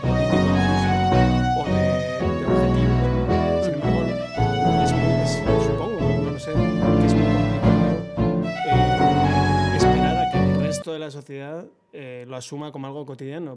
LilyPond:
<<
  \new Staff \with { instrumentName = "Violin section" } { \time 4/4 \key b \dorian \tempo 4 = 111 dis''4 gis''8 fis''4. dis''4 | cis''4. b'8 d''4 e''8 d''16 e''16 | fis''4 e''4 cis''4 e''8 d''8~ | d''4 e''4 d''4 r8 e''16 fis''16~ |
fis''4 gis''4 fis''4 d''4 | }
  \new Staff \with { instrumentName = "String section" } { \time 4/4 \key b \dorian <b dis' fis'>8 <b dis' fis'>4. <b dis' fis'>8 r8 <b dis' fis'>8 r8 | <gis e' fis'>8 <gis e' fis'>4. <gis e' fis'>8 r8 <gis e' fis'>8 r8 | <b cis' a'>8 <b cis' a'>4. <b cis' a'>8 r8 <b cis' a'>8 r8 | <a d' f'>8 <a d' f'>4. <a d' f'>8 r8 <a d' f'>8 r8 |
<b d' fis'>8 <b d' fis'>4. <b d' fis'>8 r8 <b d' fis'>8 r8 | }
  \new Staff \with { instrumentName = "Grand piano" } { \clef bass \time 4/4 \key b \dorian <b,, b, dis fis b fis'>8 <fis,, fis, dis fis b fis'>4. <b,, b, dis fis b fis'>8 r8 <fis,, fis, dis fis b fis'>8 r8 | <e, e gis b fis'>8 <b,, b, e gis b fis'>4. <e, e gis b fis'>8 r8 <b,, b, e gis b fis'>8 r8 | <a,, a, cis a b e'>8 <e,, e, cis a b e'>4. <a,, a, cis a b e'>8 r8 <e,, e, cis a b e'>8 r8 | <a,, a, d f a f'>8 <a,, a, d f a f'>4. <a,, a, d f a f'>8 r8 <a,, a, d f a f'>8 r8 |
<b,, b, d fis b fis'>8 <fis,, fis, d fis b fis'>4. <b,, b, d fis b fis'>8 r8 <fis,, fis, d fis b fis'>8 r8 | }
  \new Staff \with { instrumentName = "Double bass" } { \clef bass \time 4/4 \key b \dorian b,,8 fis,,4. b,,8 r8 fis,,8 r8 | e,8 b,,4. e,8 r8 b,,8 r8 | a,,8 e,,4. a,,8 r8 e,,8 r8 | a,,8 a,,4. a,,8 r8 a,,8 r8 |
b,,8 fis,,4. b,,8 r8 fis,,8 r8 | }
>>